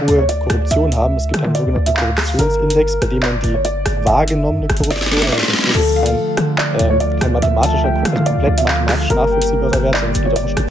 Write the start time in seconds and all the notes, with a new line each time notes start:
Already playing: D5
0.08 D2, closed hi-hat
0.18 C#5
0.29 D5, closed hi-hat
0.50 D2, cross-stick, closed hi-hat
0.71 D2 E5, closed hi-hat
0.92 closed hi-hat
1.13 C#2
1.23 D2
1.34 D3, cross-stick, closed hi-hat
1.44 D3
1.55 D5, closed hi-hat
1.65 C#2
1.76 D2
1.86 E5, closed hi-hat
1.97 clap
2.18 cross-stick, clap, open hi-hat
2.39 G1 A#4, closed hi-hat
2.70 closed hi-hat
3.02 G1, cross-stick, closed hi-hat
3.23 D5, clap
3.44 G1, closed hi-hat
3.54 C#5
3.65 D5, closed hi-hat
3.86 G1, cross-stick, closed hi-hat
4.07 G1 E5, closed hi-hat
4.28 closed hi-hat
4.49 G2
4.59 G1
4.70 G1, cross-stick, closed hi-hat
4.77 G1, closed hi-hat
4.84 closed hi-hat
4.91 D5, snare, closed hi-hat
4.96 snare
5.01 snare
5.06 snare
5.12 snare
5.17 snare
5.22 E5, snare, closed hi-hat
5.27 snare
5.32 D5, snare
5.38 snare
5.43 snare
5.48 snare
5.53 snare, open hi-hat
5.59 snare
5.64 snare
5.69 snare
5.74 D2 D3 F3 A3 F4 A4, closed hi-hat, crash
5.95 F5
6.06 closed hi-hat
6.37 D3, cross-stick, closed hi-hat
6.58 D5, clap
6.79 D2, closed hi-hat
6.90 C#5
7.00 D5, closed hi-hat
7.21 D2, cross-stick, closed hi-hat
7.42 D2 E5, closed hi-hat
7.63 A5, closed hi-hat
7.84 C#2 G5
7.95 D2
8.05 D3 F5, cross-stick, closed hi-hat
8.16 D3
8.26 D5, closed hi-hat
8.37 C#2
8.47 D2
8.58 E5, closed hi-hat
8.68 clap
8.89 cross-stick, clap, open hi-hat
9.10 G1 G3 A#3 G4 A#4, closed hi-hat
9.31 G5
9.42 closed hi-hat
9.73 G1, cross-stick, closed hi-hat
9.94 D5, clap
10.15 G1, closed hi-hat
10.25 C#5
10.36 D5, closed hi-hat
10.57 G1, cross-stick, closed hi-hat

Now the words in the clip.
hohe Korruption haben. Es gibt einen sogenannten Korruptionsindex, bei dem man die wahrgenommene Korruption, also es ist natürlich jetzt kein, ähm, kein mathematischer, also komplett mathematisch nachvollziehbarer Wert, sondern es geht auch ein Stück